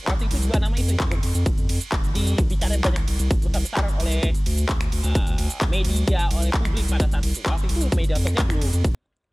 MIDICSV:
0, 0, Header, 1, 3, 480
1, 0, Start_track
1, 0, Tempo, 461538
1, 560, Time_signature, 4, 2, 24, 8
1, 9306, End_track
2, 0, Start_track
2, 0, Title_t, "Sub bass"
2, 0, Program_c, 0, 38
2, 78, Note_on_c, 0, 36, 97
2, 178, Note_off_c, 0, 36, 0
2, 318, Note_on_c, 0, 36, 93
2, 517, Note_off_c, 0, 36, 0
2, 559, Note_on_c, 0, 41, 105
2, 658, Note_off_c, 0, 41, 0
2, 800, Note_on_c, 0, 41, 92
2, 998, Note_off_c, 0, 41, 0
2, 1039, Note_on_c, 0, 41, 103
2, 1238, Note_off_c, 0, 41, 0
2, 1280, Note_on_c, 0, 41, 89
2, 1379, Note_off_c, 0, 41, 0
2, 1400, Note_on_c, 0, 41, 106
2, 1499, Note_off_c, 0, 41, 0
2, 1519, Note_on_c, 0, 29, 85
2, 1618, Note_off_c, 0, 29, 0
2, 1640, Note_on_c, 0, 41, 85
2, 1739, Note_off_c, 0, 41, 0
2, 1759, Note_on_c, 0, 41, 100
2, 1859, Note_off_c, 0, 41, 0
2, 1999, Note_on_c, 0, 29, 91
2, 2198, Note_off_c, 0, 29, 0
2, 2239, Note_on_c, 0, 41, 91
2, 2438, Note_off_c, 0, 41, 0
2, 2479, Note_on_c, 0, 36, 107
2, 2578, Note_off_c, 0, 36, 0
2, 2719, Note_on_c, 0, 36, 92
2, 2918, Note_off_c, 0, 36, 0
2, 2959, Note_on_c, 0, 36, 98
2, 3158, Note_off_c, 0, 36, 0
2, 3200, Note_on_c, 0, 36, 88
2, 3299, Note_off_c, 0, 36, 0
2, 3319, Note_on_c, 0, 36, 102
2, 3418, Note_off_c, 0, 36, 0
2, 3439, Note_on_c, 0, 31, 89
2, 3538, Note_off_c, 0, 31, 0
2, 3559, Note_on_c, 0, 36, 86
2, 3658, Note_off_c, 0, 36, 0
2, 3680, Note_on_c, 0, 36, 99
2, 3779, Note_off_c, 0, 36, 0
2, 3919, Note_on_c, 0, 36, 100
2, 4018, Note_off_c, 0, 36, 0
2, 4159, Note_on_c, 0, 36, 88
2, 4358, Note_off_c, 0, 36, 0
2, 4398, Note_on_c, 0, 38, 100
2, 4498, Note_off_c, 0, 38, 0
2, 4639, Note_on_c, 0, 38, 97
2, 4837, Note_off_c, 0, 38, 0
2, 4879, Note_on_c, 0, 38, 96
2, 5077, Note_off_c, 0, 38, 0
2, 5119, Note_on_c, 0, 38, 84
2, 5218, Note_off_c, 0, 38, 0
2, 5239, Note_on_c, 0, 38, 98
2, 5338, Note_off_c, 0, 38, 0
2, 5358, Note_on_c, 0, 26, 86
2, 5458, Note_off_c, 0, 26, 0
2, 5479, Note_on_c, 0, 38, 87
2, 5578, Note_off_c, 0, 38, 0
2, 5599, Note_on_c, 0, 38, 100
2, 5698, Note_off_c, 0, 38, 0
2, 5838, Note_on_c, 0, 38, 98
2, 5938, Note_off_c, 0, 38, 0
2, 6079, Note_on_c, 0, 38, 87
2, 6278, Note_off_c, 0, 38, 0
2, 6318, Note_on_c, 0, 36, 104
2, 6418, Note_off_c, 0, 36, 0
2, 6559, Note_on_c, 0, 36, 95
2, 6758, Note_off_c, 0, 36, 0
2, 6798, Note_on_c, 0, 36, 103
2, 6997, Note_off_c, 0, 36, 0
2, 7039, Note_on_c, 0, 36, 85
2, 7139, Note_off_c, 0, 36, 0
2, 7160, Note_on_c, 0, 36, 103
2, 7259, Note_off_c, 0, 36, 0
2, 7279, Note_on_c, 0, 31, 88
2, 7378, Note_off_c, 0, 31, 0
2, 7400, Note_on_c, 0, 36, 83
2, 7499, Note_off_c, 0, 36, 0
2, 7519, Note_on_c, 0, 36, 102
2, 7618, Note_off_c, 0, 36, 0
2, 7759, Note_on_c, 0, 36, 103
2, 7858, Note_off_c, 0, 36, 0
2, 7999, Note_on_c, 0, 36, 95
2, 8198, Note_off_c, 0, 36, 0
2, 8238, Note_on_c, 0, 41, 101
2, 8338, Note_off_c, 0, 41, 0
2, 8480, Note_on_c, 0, 41, 96
2, 8678, Note_off_c, 0, 41, 0
2, 8718, Note_on_c, 0, 41, 100
2, 8917, Note_off_c, 0, 41, 0
2, 8959, Note_on_c, 0, 41, 88
2, 9058, Note_off_c, 0, 41, 0
2, 9079, Note_on_c, 0, 41, 98
2, 9178, Note_off_c, 0, 41, 0
2, 9199, Note_on_c, 0, 29, 88
2, 9298, Note_off_c, 0, 29, 0
2, 9306, End_track
3, 0, Start_track
3, 0, Title_t, "Drums"
3, 79, Note_on_c, 9, 36, 123
3, 81, Note_on_c, 9, 39, 123
3, 81, Note_on_c, 9, 42, 64
3, 81, Note_on_c, 9, 51, 54
3, 84, Note_on_c, 9, 82, 53
3, 183, Note_off_c, 9, 36, 0
3, 185, Note_off_c, 9, 39, 0
3, 185, Note_off_c, 9, 42, 0
3, 185, Note_off_c, 9, 51, 0
3, 188, Note_off_c, 9, 82, 0
3, 201, Note_on_c, 9, 42, 42
3, 204, Note_on_c, 9, 82, 34
3, 305, Note_off_c, 9, 42, 0
3, 308, Note_off_c, 9, 82, 0
3, 320, Note_on_c, 9, 46, 115
3, 320, Note_on_c, 9, 51, 79
3, 424, Note_off_c, 9, 46, 0
3, 424, Note_off_c, 9, 51, 0
3, 440, Note_on_c, 9, 42, 39
3, 443, Note_on_c, 9, 82, 66
3, 544, Note_off_c, 9, 42, 0
3, 547, Note_off_c, 9, 82, 0
3, 559, Note_on_c, 9, 36, 124
3, 560, Note_on_c, 9, 42, 62
3, 560, Note_on_c, 9, 51, 58
3, 563, Note_on_c, 9, 82, 59
3, 663, Note_off_c, 9, 36, 0
3, 664, Note_off_c, 9, 42, 0
3, 664, Note_off_c, 9, 51, 0
3, 667, Note_off_c, 9, 82, 0
3, 680, Note_on_c, 9, 42, 38
3, 683, Note_on_c, 9, 82, 35
3, 784, Note_off_c, 9, 42, 0
3, 787, Note_off_c, 9, 82, 0
3, 799, Note_on_c, 9, 46, 114
3, 799, Note_on_c, 9, 51, 78
3, 903, Note_off_c, 9, 46, 0
3, 903, Note_off_c, 9, 51, 0
3, 920, Note_on_c, 9, 42, 41
3, 923, Note_on_c, 9, 82, 73
3, 1024, Note_off_c, 9, 42, 0
3, 1027, Note_off_c, 9, 82, 0
3, 1039, Note_on_c, 9, 36, 127
3, 1040, Note_on_c, 9, 42, 64
3, 1041, Note_on_c, 9, 39, 115
3, 1044, Note_on_c, 9, 82, 52
3, 1143, Note_off_c, 9, 36, 0
3, 1144, Note_off_c, 9, 42, 0
3, 1145, Note_off_c, 9, 39, 0
3, 1148, Note_off_c, 9, 82, 0
3, 1160, Note_on_c, 9, 26, 68
3, 1160, Note_on_c, 9, 42, 38
3, 1163, Note_on_c, 9, 82, 34
3, 1264, Note_off_c, 9, 26, 0
3, 1264, Note_off_c, 9, 42, 0
3, 1267, Note_off_c, 9, 82, 0
3, 1279, Note_on_c, 9, 46, 107
3, 1279, Note_on_c, 9, 51, 79
3, 1383, Note_off_c, 9, 46, 0
3, 1383, Note_off_c, 9, 51, 0
3, 1399, Note_on_c, 9, 42, 38
3, 1403, Note_on_c, 9, 82, 70
3, 1503, Note_off_c, 9, 42, 0
3, 1507, Note_off_c, 9, 82, 0
3, 1519, Note_on_c, 9, 36, 127
3, 1520, Note_on_c, 9, 42, 63
3, 1520, Note_on_c, 9, 51, 61
3, 1523, Note_on_c, 9, 82, 59
3, 1623, Note_off_c, 9, 36, 0
3, 1624, Note_off_c, 9, 42, 0
3, 1624, Note_off_c, 9, 51, 0
3, 1627, Note_off_c, 9, 82, 0
3, 1639, Note_on_c, 9, 42, 38
3, 1643, Note_on_c, 9, 82, 34
3, 1743, Note_off_c, 9, 42, 0
3, 1747, Note_off_c, 9, 82, 0
3, 1759, Note_on_c, 9, 46, 110
3, 1759, Note_on_c, 9, 51, 86
3, 1863, Note_off_c, 9, 46, 0
3, 1863, Note_off_c, 9, 51, 0
3, 1880, Note_on_c, 9, 42, 36
3, 1883, Note_on_c, 9, 82, 69
3, 1984, Note_off_c, 9, 42, 0
3, 1987, Note_off_c, 9, 82, 0
3, 1999, Note_on_c, 9, 36, 118
3, 2000, Note_on_c, 9, 39, 115
3, 2000, Note_on_c, 9, 42, 61
3, 2003, Note_on_c, 9, 82, 56
3, 2103, Note_off_c, 9, 36, 0
3, 2104, Note_off_c, 9, 39, 0
3, 2104, Note_off_c, 9, 42, 0
3, 2107, Note_off_c, 9, 82, 0
3, 2119, Note_on_c, 9, 42, 38
3, 2123, Note_on_c, 9, 82, 36
3, 2223, Note_off_c, 9, 42, 0
3, 2227, Note_off_c, 9, 82, 0
3, 2239, Note_on_c, 9, 46, 118
3, 2239, Note_on_c, 9, 51, 82
3, 2343, Note_off_c, 9, 46, 0
3, 2343, Note_off_c, 9, 51, 0
3, 2359, Note_on_c, 9, 42, 41
3, 2363, Note_on_c, 9, 82, 66
3, 2463, Note_off_c, 9, 42, 0
3, 2467, Note_off_c, 9, 82, 0
3, 2479, Note_on_c, 9, 36, 124
3, 2479, Note_on_c, 9, 42, 65
3, 2479, Note_on_c, 9, 51, 61
3, 2482, Note_on_c, 9, 82, 59
3, 2583, Note_off_c, 9, 36, 0
3, 2583, Note_off_c, 9, 42, 0
3, 2583, Note_off_c, 9, 51, 0
3, 2586, Note_off_c, 9, 82, 0
3, 2599, Note_on_c, 9, 42, 40
3, 2602, Note_on_c, 9, 82, 35
3, 2703, Note_off_c, 9, 42, 0
3, 2706, Note_off_c, 9, 82, 0
3, 2719, Note_on_c, 9, 46, 109
3, 2719, Note_on_c, 9, 51, 81
3, 2823, Note_off_c, 9, 46, 0
3, 2823, Note_off_c, 9, 51, 0
3, 2839, Note_on_c, 9, 42, 40
3, 2842, Note_on_c, 9, 82, 68
3, 2943, Note_off_c, 9, 42, 0
3, 2946, Note_off_c, 9, 82, 0
3, 2958, Note_on_c, 9, 36, 121
3, 2960, Note_on_c, 9, 39, 110
3, 2960, Note_on_c, 9, 42, 59
3, 2963, Note_on_c, 9, 82, 57
3, 3062, Note_off_c, 9, 36, 0
3, 3064, Note_off_c, 9, 39, 0
3, 3064, Note_off_c, 9, 42, 0
3, 3067, Note_off_c, 9, 82, 0
3, 3079, Note_on_c, 9, 26, 65
3, 3079, Note_on_c, 9, 42, 37
3, 3083, Note_on_c, 9, 82, 34
3, 3183, Note_off_c, 9, 26, 0
3, 3183, Note_off_c, 9, 42, 0
3, 3187, Note_off_c, 9, 82, 0
3, 3200, Note_on_c, 9, 46, 104
3, 3200, Note_on_c, 9, 51, 86
3, 3304, Note_off_c, 9, 46, 0
3, 3304, Note_off_c, 9, 51, 0
3, 3320, Note_on_c, 9, 42, 38
3, 3323, Note_on_c, 9, 82, 72
3, 3424, Note_off_c, 9, 42, 0
3, 3427, Note_off_c, 9, 82, 0
3, 3438, Note_on_c, 9, 36, 127
3, 3439, Note_on_c, 9, 42, 65
3, 3439, Note_on_c, 9, 51, 60
3, 3443, Note_on_c, 9, 82, 59
3, 3542, Note_off_c, 9, 36, 0
3, 3543, Note_off_c, 9, 42, 0
3, 3543, Note_off_c, 9, 51, 0
3, 3547, Note_off_c, 9, 82, 0
3, 3559, Note_on_c, 9, 42, 41
3, 3562, Note_on_c, 9, 82, 34
3, 3663, Note_off_c, 9, 42, 0
3, 3666, Note_off_c, 9, 82, 0
3, 3679, Note_on_c, 9, 46, 112
3, 3679, Note_on_c, 9, 51, 89
3, 3783, Note_off_c, 9, 46, 0
3, 3783, Note_off_c, 9, 51, 0
3, 3799, Note_on_c, 9, 42, 38
3, 3802, Note_on_c, 9, 82, 66
3, 3903, Note_off_c, 9, 42, 0
3, 3906, Note_off_c, 9, 82, 0
3, 3919, Note_on_c, 9, 36, 121
3, 3920, Note_on_c, 9, 39, 116
3, 3920, Note_on_c, 9, 42, 66
3, 3920, Note_on_c, 9, 51, 56
3, 3923, Note_on_c, 9, 82, 59
3, 4023, Note_off_c, 9, 36, 0
3, 4024, Note_off_c, 9, 39, 0
3, 4024, Note_off_c, 9, 42, 0
3, 4024, Note_off_c, 9, 51, 0
3, 4027, Note_off_c, 9, 82, 0
3, 4039, Note_on_c, 9, 42, 39
3, 4042, Note_on_c, 9, 82, 37
3, 4143, Note_off_c, 9, 42, 0
3, 4146, Note_off_c, 9, 82, 0
3, 4158, Note_on_c, 9, 46, 111
3, 4158, Note_on_c, 9, 51, 86
3, 4262, Note_off_c, 9, 46, 0
3, 4262, Note_off_c, 9, 51, 0
3, 4279, Note_on_c, 9, 42, 39
3, 4282, Note_on_c, 9, 82, 67
3, 4383, Note_off_c, 9, 42, 0
3, 4386, Note_off_c, 9, 82, 0
3, 4398, Note_on_c, 9, 36, 117
3, 4399, Note_on_c, 9, 42, 68
3, 4399, Note_on_c, 9, 51, 58
3, 4402, Note_on_c, 9, 82, 61
3, 4502, Note_off_c, 9, 36, 0
3, 4503, Note_off_c, 9, 42, 0
3, 4503, Note_off_c, 9, 51, 0
3, 4506, Note_off_c, 9, 82, 0
3, 4519, Note_on_c, 9, 42, 41
3, 4522, Note_on_c, 9, 82, 36
3, 4623, Note_off_c, 9, 42, 0
3, 4626, Note_off_c, 9, 82, 0
3, 4639, Note_on_c, 9, 46, 102
3, 4639, Note_on_c, 9, 51, 84
3, 4743, Note_off_c, 9, 46, 0
3, 4743, Note_off_c, 9, 51, 0
3, 4759, Note_on_c, 9, 42, 42
3, 4762, Note_on_c, 9, 82, 76
3, 4863, Note_off_c, 9, 42, 0
3, 4866, Note_off_c, 9, 82, 0
3, 4878, Note_on_c, 9, 36, 118
3, 4878, Note_on_c, 9, 42, 64
3, 4879, Note_on_c, 9, 39, 116
3, 4882, Note_on_c, 9, 82, 58
3, 4982, Note_off_c, 9, 36, 0
3, 4982, Note_off_c, 9, 42, 0
3, 4983, Note_off_c, 9, 39, 0
3, 4986, Note_off_c, 9, 82, 0
3, 4999, Note_on_c, 9, 26, 63
3, 4999, Note_on_c, 9, 42, 39
3, 5002, Note_on_c, 9, 82, 38
3, 5103, Note_off_c, 9, 26, 0
3, 5103, Note_off_c, 9, 42, 0
3, 5106, Note_off_c, 9, 82, 0
3, 5119, Note_on_c, 9, 46, 101
3, 5119, Note_on_c, 9, 51, 78
3, 5223, Note_off_c, 9, 46, 0
3, 5223, Note_off_c, 9, 51, 0
3, 5239, Note_on_c, 9, 42, 41
3, 5242, Note_on_c, 9, 82, 72
3, 5343, Note_off_c, 9, 42, 0
3, 5346, Note_off_c, 9, 82, 0
3, 5358, Note_on_c, 9, 36, 123
3, 5359, Note_on_c, 9, 42, 66
3, 5359, Note_on_c, 9, 51, 62
3, 5362, Note_on_c, 9, 82, 61
3, 5462, Note_off_c, 9, 36, 0
3, 5463, Note_off_c, 9, 42, 0
3, 5463, Note_off_c, 9, 51, 0
3, 5466, Note_off_c, 9, 82, 0
3, 5478, Note_on_c, 9, 42, 40
3, 5482, Note_on_c, 9, 82, 36
3, 5582, Note_off_c, 9, 42, 0
3, 5586, Note_off_c, 9, 82, 0
3, 5598, Note_on_c, 9, 46, 107
3, 5598, Note_on_c, 9, 51, 88
3, 5702, Note_off_c, 9, 46, 0
3, 5702, Note_off_c, 9, 51, 0
3, 5718, Note_on_c, 9, 42, 38
3, 5721, Note_on_c, 9, 82, 72
3, 5822, Note_off_c, 9, 42, 0
3, 5825, Note_off_c, 9, 82, 0
3, 5838, Note_on_c, 9, 36, 116
3, 5838, Note_on_c, 9, 42, 64
3, 5839, Note_on_c, 9, 39, 112
3, 5842, Note_on_c, 9, 82, 58
3, 5942, Note_off_c, 9, 36, 0
3, 5942, Note_off_c, 9, 42, 0
3, 5943, Note_off_c, 9, 39, 0
3, 5946, Note_off_c, 9, 82, 0
3, 5959, Note_on_c, 9, 42, 40
3, 5962, Note_on_c, 9, 82, 39
3, 6063, Note_off_c, 9, 42, 0
3, 6066, Note_off_c, 9, 82, 0
3, 6079, Note_on_c, 9, 46, 108
3, 6079, Note_on_c, 9, 51, 88
3, 6183, Note_off_c, 9, 46, 0
3, 6183, Note_off_c, 9, 51, 0
3, 6199, Note_on_c, 9, 42, 41
3, 6202, Note_on_c, 9, 82, 74
3, 6303, Note_off_c, 9, 42, 0
3, 6306, Note_off_c, 9, 82, 0
3, 6318, Note_on_c, 9, 36, 125
3, 6319, Note_on_c, 9, 42, 70
3, 6319, Note_on_c, 9, 51, 60
3, 6322, Note_on_c, 9, 82, 64
3, 6422, Note_off_c, 9, 36, 0
3, 6423, Note_off_c, 9, 42, 0
3, 6423, Note_off_c, 9, 51, 0
3, 6426, Note_off_c, 9, 82, 0
3, 6439, Note_on_c, 9, 42, 41
3, 6442, Note_on_c, 9, 82, 38
3, 6543, Note_off_c, 9, 42, 0
3, 6546, Note_off_c, 9, 82, 0
3, 6559, Note_on_c, 9, 46, 103
3, 6559, Note_on_c, 9, 51, 82
3, 6663, Note_off_c, 9, 46, 0
3, 6663, Note_off_c, 9, 51, 0
3, 6679, Note_on_c, 9, 42, 42
3, 6682, Note_on_c, 9, 82, 76
3, 6783, Note_off_c, 9, 42, 0
3, 6786, Note_off_c, 9, 82, 0
3, 6798, Note_on_c, 9, 36, 124
3, 6799, Note_on_c, 9, 39, 115
3, 6799, Note_on_c, 9, 42, 64
3, 6799, Note_on_c, 9, 51, 56
3, 6802, Note_on_c, 9, 82, 55
3, 6902, Note_off_c, 9, 36, 0
3, 6903, Note_off_c, 9, 39, 0
3, 6903, Note_off_c, 9, 42, 0
3, 6903, Note_off_c, 9, 51, 0
3, 6906, Note_off_c, 9, 82, 0
3, 6919, Note_on_c, 9, 26, 61
3, 6919, Note_on_c, 9, 42, 42
3, 6922, Note_on_c, 9, 82, 37
3, 7023, Note_off_c, 9, 26, 0
3, 7023, Note_off_c, 9, 42, 0
3, 7026, Note_off_c, 9, 82, 0
3, 7038, Note_on_c, 9, 46, 95
3, 7038, Note_on_c, 9, 51, 79
3, 7142, Note_off_c, 9, 46, 0
3, 7142, Note_off_c, 9, 51, 0
3, 7159, Note_on_c, 9, 42, 41
3, 7162, Note_on_c, 9, 82, 74
3, 7263, Note_off_c, 9, 42, 0
3, 7266, Note_off_c, 9, 82, 0
3, 7279, Note_on_c, 9, 36, 122
3, 7279, Note_on_c, 9, 42, 71
3, 7279, Note_on_c, 9, 51, 59
3, 7282, Note_on_c, 9, 82, 60
3, 7383, Note_off_c, 9, 36, 0
3, 7383, Note_off_c, 9, 42, 0
3, 7383, Note_off_c, 9, 51, 0
3, 7386, Note_off_c, 9, 82, 0
3, 7399, Note_on_c, 9, 42, 42
3, 7403, Note_on_c, 9, 82, 36
3, 7503, Note_off_c, 9, 42, 0
3, 7507, Note_off_c, 9, 82, 0
3, 7519, Note_on_c, 9, 46, 109
3, 7519, Note_on_c, 9, 51, 83
3, 7623, Note_off_c, 9, 46, 0
3, 7623, Note_off_c, 9, 51, 0
3, 7639, Note_on_c, 9, 42, 43
3, 7642, Note_on_c, 9, 82, 71
3, 7743, Note_off_c, 9, 42, 0
3, 7746, Note_off_c, 9, 82, 0
3, 7758, Note_on_c, 9, 36, 115
3, 7759, Note_on_c, 9, 42, 68
3, 7760, Note_on_c, 9, 39, 117
3, 7762, Note_on_c, 9, 82, 56
3, 7862, Note_off_c, 9, 36, 0
3, 7863, Note_off_c, 9, 42, 0
3, 7864, Note_off_c, 9, 39, 0
3, 7866, Note_off_c, 9, 82, 0
3, 7879, Note_on_c, 9, 42, 43
3, 7882, Note_on_c, 9, 82, 39
3, 7983, Note_off_c, 9, 42, 0
3, 7986, Note_off_c, 9, 82, 0
3, 7999, Note_on_c, 9, 46, 99
3, 7999, Note_on_c, 9, 51, 79
3, 8103, Note_off_c, 9, 46, 0
3, 8103, Note_off_c, 9, 51, 0
3, 8120, Note_on_c, 9, 42, 42
3, 8123, Note_on_c, 9, 82, 73
3, 8224, Note_off_c, 9, 42, 0
3, 8227, Note_off_c, 9, 82, 0
3, 8238, Note_on_c, 9, 36, 116
3, 8240, Note_on_c, 9, 42, 74
3, 8240, Note_on_c, 9, 51, 55
3, 8244, Note_on_c, 9, 82, 60
3, 8342, Note_off_c, 9, 36, 0
3, 8344, Note_off_c, 9, 42, 0
3, 8344, Note_off_c, 9, 51, 0
3, 8348, Note_off_c, 9, 82, 0
3, 8361, Note_on_c, 9, 42, 42
3, 8364, Note_on_c, 9, 82, 37
3, 8465, Note_off_c, 9, 42, 0
3, 8468, Note_off_c, 9, 82, 0
3, 8480, Note_on_c, 9, 46, 104
3, 8480, Note_on_c, 9, 51, 83
3, 8584, Note_off_c, 9, 46, 0
3, 8584, Note_off_c, 9, 51, 0
3, 8600, Note_on_c, 9, 26, 60
3, 8600, Note_on_c, 9, 42, 44
3, 8604, Note_on_c, 9, 82, 75
3, 8704, Note_off_c, 9, 26, 0
3, 8704, Note_off_c, 9, 42, 0
3, 8708, Note_off_c, 9, 82, 0
3, 8718, Note_on_c, 9, 36, 118
3, 8720, Note_on_c, 9, 42, 68
3, 8721, Note_on_c, 9, 39, 119
3, 8723, Note_on_c, 9, 82, 57
3, 8822, Note_off_c, 9, 36, 0
3, 8824, Note_off_c, 9, 42, 0
3, 8825, Note_off_c, 9, 39, 0
3, 8827, Note_off_c, 9, 82, 0
3, 8840, Note_on_c, 9, 26, 60
3, 8840, Note_on_c, 9, 42, 43
3, 8843, Note_on_c, 9, 82, 36
3, 8944, Note_off_c, 9, 26, 0
3, 8944, Note_off_c, 9, 42, 0
3, 8947, Note_off_c, 9, 82, 0
3, 8960, Note_on_c, 9, 46, 103
3, 8960, Note_on_c, 9, 51, 77
3, 9064, Note_off_c, 9, 46, 0
3, 9064, Note_off_c, 9, 51, 0
3, 9079, Note_on_c, 9, 42, 42
3, 9082, Note_on_c, 9, 82, 69
3, 9183, Note_off_c, 9, 42, 0
3, 9186, Note_off_c, 9, 82, 0
3, 9198, Note_on_c, 9, 36, 119
3, 9200, Note_on_c, 9, 42, 73
3, 9200, Note_on_c, 9, 51, 57
3, 9203, Note_on_c, 9, 82, 57
3, 9302, Note_off_c, 9, 36, 0
3, 9304, Note_off_c, 9, 42, 0
3, 9304, Note_off_c, 9, 51, 0
3, 9306, Note_off_c, 9, 82, 0
3, 9306, End_track
0, 0, End_of_file